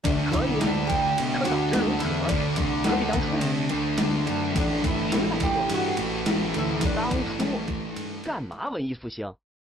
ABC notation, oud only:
X:1
M:4/4
L:1/8
Q:1/4=106
K:D
V:1 name="Oud"
D E2 G2 F2 E | D2 F4 z2 | D E2 G F3 E | D6 z2 |]